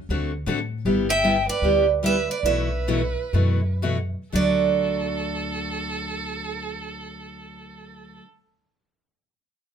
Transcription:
0.09 upright bass D2, steel-string acoustic guitar D3 A3 C4 F#4 A4
0.46 upright bass A2, steel-string acoustic guitar D3 A3 C4 F#4 A4
0.85 upright bass G1, steel-string acoustic guitar G3 B3 E4 G4
1.09 violin E5, steel-string acoustic guitar G5
1.24 steel-string acoustic guitar G3 B3 E4 G4
1.48 violin B4, steel-string acoustic guitar D5
1.62 upright bass D2, steel-string acoustic guitar G3 B3 E4 G4
2.03 steel-string acoustic guitar G3 B3 E4 G4 E5, violin B4
2.30 violin B4, steel-string acoustic guitar D5
2.43 upright bass B1, steel-string acoustic guitar B2 E3 A3 E4 F#4 E5, violin B4
2.88 steel-string acoustic guitar B2 E3 A3 E4 F#4
3.33 upright bass F#2, steel-string acoustic guitar B2 E3 A3 E4 F#4
3.82 steel-string acoustic guitar B2 E3 A3 E4 F#4
4.32 upright bass D2, steel-string acoustic guitar D3 F#3 A3 F#4 D5, violin A4

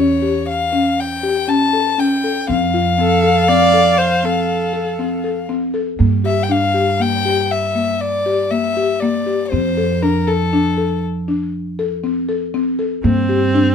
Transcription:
Already playing: upright bass E2, marimba C#4, violin C#5
0.22 marimba G4
0.49 violin F5
0.72 marimba C#4
1.00 violin G5
1.23 marimba G4
1.48 marimba C#4, violin A5
1.73 marimba A4
1.98 marimba C#4, violin G5
2.24 marimba A4
2.48 upright bass F2, marimba C4, violin F5
2.74 marimba F4
2.98 marimba C4, viola A4
3.24 marimba A4
3.48 marimba C4, viola D5
3.74 marimba A4
3.98 viola C5
4.24 marimba C4, viola A4
4.73 marimba A4
4.99 marimba C4
5.24 marimba A4
5.49 marimba C4
5.74 marimba A4
5.99 upright bass G2, marimba A#3
6.24 marimba G4, violin E5
6.43 violin G5
6.49 marimba D4, violin F5
6.74 marimba G4
7.00 marimba A#3, violin G5
7.25 marimba G4
7.51 violin E5
7.75 marimba A#3
8.01 violin D5
8.26 marimba G4
8.51 marimba A#3, violin E5
8.77 marimba G4
9.00 marimba A#3, violin D5
9.26 marimba G4
9.50 upright bass F2, marimba C4, violin C5
9.77 marimba A4
10.02 marimba D4, violin A#4
10.27 violin A4, marimba A4
10.53 marimba D4
10.78 marimba A4
11.28 marimba D4
11.79 marimba A4
12.04 marimba C4
12.29 marimba A4
12.54 marimba C4
12.79 marimba A4
13.04 upright bass G2, marimba A#3, viola C4
13.29 marimba G4
13.54 marimba D4

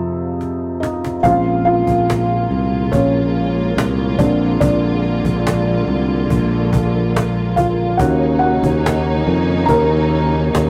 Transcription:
Already playing: felt piano F2 C3 F3 C4 D#4 G#4 A4
0.41 cajon slap
0.80 felt piano D#4 D#5, cajon slap
1.04 cajon slap
1.23 fretless electric bass A#1, string section A#2 F3 G#3 A#3 F4, felt piano C#3 G#3 C4 F4 F5, cajon bass
1.65 felt piano F4 F5
1.86 fretless electric bass A#1, cajon bass
2.10 cajon slap
2.51 fretless electric bass C2
2.92 fretless electric bass A#1, felt piano C#4 C#5, cajon bass
3.77 fretless electric bass C2, cajon slap
4.19 fretless electric bass A#1, felt piano D3 G#3 C4 D4 D5, string section D3, cajon bass
4.60 fretless electric bass A#1, felt piano D4 D5, cajon bass
5.24 fretless electric bass A#1, cajon bass
5.47 cajon slap
5.88 fretless electric bass C2
6.30 fretless electric bass A#1, cajon bass
6.73 cajon bass
7.16 cajon slap
7.56 felt piano F4 F5, cajon bass
7.97 fretless electric bass D#2, string section C#3 D#3 A#3 C#4 D#4, felt piano D#3 A#3 C#4 F#4 F#5, cajon bass
8.39 felt piano F#4 F#5
8.63 fretless electric bass D#2, cajon bass
8.86 cajon slap
9.27 fretless electric bass F2
9.66 fretless electric bass D#2, felt piano A#4 A#5, cajon bass
10.54 fretless electric bass D#2, cajon slap

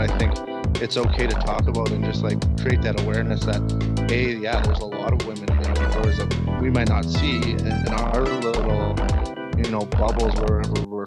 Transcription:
Already playing: ambient pad E3 D4 G4
0.08 wobble bass G1, tonewheel organ C4 E4 G4 B4, cross-stick, closed hi-hat
0.20 wobble bass A1, ambient pad C3 A3, kick, closed hi-hat
0.36 closed hi-hat
0.47 tonewheel organ C4 E4 G4 B4
0.64 fingered electric bass A1, kick
0.75 snare, closed hi-hat
0.91 closed hi-hat
0.93 closed hi-hat
0.97 closed hi-hat
0.99 closed hi-hat
1.01 wobble bass G1, kick, closed hi-hat
1.19 cross-stick, closed hi-hat
1.31 closed hi-hat
1.47 closed hi-hat
1.59 fingered electric bass A1, kick
1.67 cross-stick
1.75 closed hi-hat
1.86 snare, closed hi-hat
2.02 tonewheel organ C4 E4 G4 B4
2.14 fingered electric bass A1
2.30 closed hi-hat
2.42 fingered electric bass A1, ambient pad A4, kick, closed hi-hat
2.58 closed hi-hat
2.70 tonewheel organ C4 E4 G4 B4, kick
2.97 fingered electric bass A1, snare, closed hi-hat
3.14 closed hi-hat
3.41 fingered electric bass A1, cross-stick, closed hi-hat
3.53 closed hi-hat
3.69 closed hi-hat
3.81 snare
3.97 tonewheel organ C4 E4 G4 B4, closed hi-hat
4.09 snare, closed hi-hat
4.25 cross-stick
4.53 wobble bass A1, cross-stick, closed hi-hat
4.64 wobble bass E1, ambient pad D3 G3 E4, kick, closed hi-hat
4.81 closed hi-hat
4.92 tonewheel organ D4 E4 G4 B4
5.08 fingered electric bass E1, kick
5.20 snare, closed hi-hat
5.36 closed hi-hat
5.48 wobble bass D2, kick
5.64 cross-stick, closed hi-hat
5.76 analog synth lead B4, closed hi-hat
5.92 closed hi-hat
6.03 fingered electric bass E1, analog synth lead D5, kick
6.20 cross-stick, closed hi-hat
6.31 snare, closed hi-hat
6.47 tonewheel organ D4 E4 G4 B4
6.59 fingered electric bass E1
6.75 closed hi-hat
6.87 fingered electric bass E2, kick, closed hi-hat
7.03 closed hi-hat
7.14 tonewheel organ D4 E4 G4 B4, analog synth lead E5, kick
7.31 analog synth lead E5
7.42 fingered electric bass E1, snare, closed hi-hat
7.59 closed hi-hat
7.70 analog synth lead G5
7.87 wobble bass E1, analog synth lead G5, cross-stick, closed hi-hat
7.98 closed hi-hat
8.14 closed hi-hat
8.25 tonewheel organ D4 E4 G4 B4, analog synth lead E5, snare
8.42 analog synth lead E5, closed hi-hat
8.54 wobble bass E1, snare, closed hi-hat
8.69 fingered electric bass G1, tonewheel organ D4 E4 G4 B4, cross-stick
8.81 fingered electric bass G1
8.97 wobble bass G1, tonewheel organ C4 E4 G4 B4, cross-stick, closed hi-hat
9.08 wobble bass A1, ambient pad C3 A3 G4, kick, closed hi-hat
9.26 closed hi-hat
9.36 tonewheel organ C4 E4 G4 B4
9.53 fingered electric bass A1, kick
9.64 snare, closed hi-hat
9.81 closed hi-hat
9.92 wobble bass G1, kick
10.08 cross-stick, closed hi-hat
10.20 closed hi-hat
10.36 closed hi-hat
10.48 fingered electric bass A1, kick
10.64 cross-stick, closed hi-hat
10.76 snare, closed hi-hat

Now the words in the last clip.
I think it's okay to talk about and just like create that awareness that a yeah, there's a lot of women in the outdoors that we might not see in our little you know bubbles wherever we're